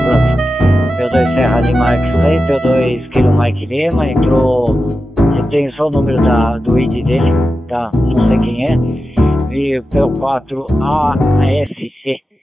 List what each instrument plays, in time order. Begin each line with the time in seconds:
Already playing: bandoneon E5
0.11 grand piano B1 B2 D#3 A3 B3 F#4, double bass B1
0.38 bandoneon D#5
0.59 grand piano F#1 F#2 D#3 A3 B3 F#4, double bass F#1
0.89 bandoneon E5
1.11 double bass E2, grand piano E2 E3 G3 B3 G4, bandoneon F#5
1.25 bandoneon E5
1.35 grand piano B1 B2 E3 G3 B3, double bass B1
1.40 grand piano G4
1.62 bandoneon G5
1.74 bandoneon F#5
1.86 bandoneon E5
2.13 grand piano E2 E3 G3 B3 G4, double bass E2
2.64 grand piano B1 B2 E3 G3 B3 G4
3.15 double bass G1, grand piano G1 G2 D3 G3 B3 F#4
3.91 double bass D2, grand piano D2 D3 G3 B3 F#4
4.15 double bass G#1, grand piano G#1 G#2 D3 G#3 B3 E4
4.67 double bass G#1, grand piano G#1 G#2 D3 G#3 B3 E4
5.17 double bass A1, grand piano A1 A2 C#3 G3 A3 E4
5.93 grand piano E1 E2 C#3 G3 A3 E4, double bass E1
6.18 grand piano D2 D3 F3 A3 E4, double bass D2
6.67 grand piano A1 A2 D3 F3 A3 E4, double bass A1
6.94 double bass D2
6.99 grand piano C#2
7.05 grand piano D2
7.12 grand piano D#2
7.18 grand piano E2 D3 E3 G3 B3 E4, double bass E2
7.93 grand piano B1 B2 D3 G3 B3 E4, double bass B1
8.16 grand piano A1 A2 C3 A3 B3 E4, double bass A1
8.68 grand piano E1 E2 C3 A3 B3 E4, double bass E1
9.17 double bass D2, grand piano D2 D3 F#3 A3 E4
9.92 double bass A1, grand piano A1 A2 D3 F#3 A3 E4
10.69 grand piano D2 D3 F#3 A3 E4, double bass D2
10.94 double bass F1
11.01 grand piano E2
11.07 grand piano F2
11.15 grand piano F#2
11.19 double bass G1, grand piano G1 G2 D3 G3 B3 F#4